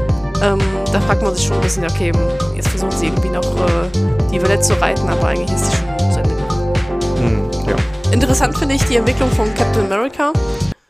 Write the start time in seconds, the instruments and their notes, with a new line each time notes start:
Already playing: analog synth bass G1, ambient pad G4 D5 A#5, soft synth lead C5
0.09 tine electric piano G3 A#3 D4 F4 G4, kick, tambourine
0.23 soft synth lead D5, low conga
0.35 analog synth bass G1, open hi-hat, tambourine, high conga, high woodblock
0.49 analog synth bass G1
0.60 soft synth lead D5, kick, snare, clap, tambourine
0.73 tine electric piano G3 A#3 D4 F4 G4
0.86 analog synth bass G1, open hi-hat, tambourine
1.00 soft synth lead C5, snare, high conga
1.12 kick, tambourine
1.25 open hi-hat
1.37 analog synth bass G1, soft synth lead A#4, open hi-hat, tambourine, low conga
1.51 tine electric piano G3 A#3 D4 F4 G4, snare
1.63 kick, snare, clap, tambourine, high conga
1.77 soft synth lead G4, low conga
1.89 analog synth bass G1, open hi-hat, tambourine
2.02 analog synth bass G1
2.14 tine electric piano G3 A3 C4 F4 G4, ambient pad F4, soft synth lead C5, kick, tambourine
2.28 snare, low conga
2.40 analog synth bass G1, open hi-hat, tambourine, high conga, high woodblock
2.54 analog synth bass G1
2.65 ambient pad C5, kick, snare, clap, tambourine
2.78 tine electric piano G3 A3 C4 F4 G4, soft synth lead A4
2.91 analog synth bass G1, snare, open hi-hat, tambourine
3.01 ambient pad G5 A5
3.05 snare, high conga
3.16 soft synth lead C5, kick, tambourine
3.42 analog synth bass G1, open hi-hat, tambourine
3.56 tine electric piano G3 A3 C4 F4 G4, snare
3.67 kick, snare, clap, tambourine, high conga
3.82 snare
3.94 analog synth bass G2, soft synth lead A4, open hi-hat, tambourine
4.08 analog synth bass G1, low conga
4.19 tine electric piano G3 A3 C4 F4 G4, kick, tambourine
4.33 soft synth lead C5, low conga
4.45 analog synth bass G1, open hi-hat, tambourine, high conga, high woodblock
4.59 analog synth bass G1
4.71 soft synth lead C5, kick, snare, clap, tambourine
4.83 tine electric piano G3 A3 C4 F4 G4
4.96 analog synth bass G1, open hi-hat, tambourine
5.10 soft synth lead C5, snare, high conga
5.21 kick, tambourine
5.36 open hi-hat
5.47 analog synth bass G1, soft synth lead E5, open hi-hat, tambourine
5.61 tine electric piano G3 A3 C4 F4 G4, snare
5.73 kick, snare, clap, tambourine, high conga
5.87 soft synth lead F5, low conga
5.99 analog synth bass G2, open hi-hat, tambourine
6.13 analog synth bass G1
6.24 tine electric piano G3 A3 C4 F4 G4, soft synth lead A4, kick, tambourine
6.37 snare, low conga
6.49 analog synth bass G1, open hi-hat, tambourine, high conga, high woodblock
6.64 analog synth bass G1
6.76 kick, snare, clap, tambourine
6.88 tine electric piano G3 A3 C4 F4 G4, soft synth lead F4
7.00 analog synth bass G1, snare, open hi-hat, tambourine
7.15 snare, high conga
7.27 soft synth lead A4, kick, tambourine
7.52 analog synth bass G1, open hi-hat, tambourine
7.66 tine electric piano G3 A3 C4 F4 G4, snare
7.78 kick, snare, clap, tambourine, high conga
7.92 snare
8.04 analog synth bass G2, soft synth lead G4, open hi-hat, tambourine
8.18 analog synth bass G1, low conga
8.29 tine electric piano G3 A3 C4 F4 G4, kick, tambourine, noise sweep
8.43 soft synth lead A4, low conga
8.55 analog synth bass G1, open hi-hat, tambourine, high conga, high woodblock
8.69 analog synth bass G1
8.81 soft synth lead A4, kick, snare, clap, tambourine
8.93 tine electric piano G3 A3 C4 F4 G4
9.06 analog synth bass G1, kick, snare, open hi-hat, tambourine
9.20 soft synth lead A4, snare, high conga
9.32 kick, tambourine
9.46 open hi-hat
9.57 analog synth bass G1, tine electric piano G3 A3 C4 F4 G4, soft synth lead D5, open hi-hat, tambourine
9.72 snare
10.34 tine electric piano G3 A#3 D4 F4 G4, ambient pad G4, soft synth lead A#4, kick, crash, tambourine, impact, shaker
10.48 snare, shaker
10.60 analog synth bass G1, open hi-hat, tambourine, high conga, low conga, shaker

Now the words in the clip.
ähm, da fragt man sich schon ein bisschen, okay, jetzt versuchen sie irgendwie noch äh, die Welle zu reiten, aber eigentlich ist die schon zu Ende geritten. Hm, ja. Interessant finde ich die Entwicklung von Captain America.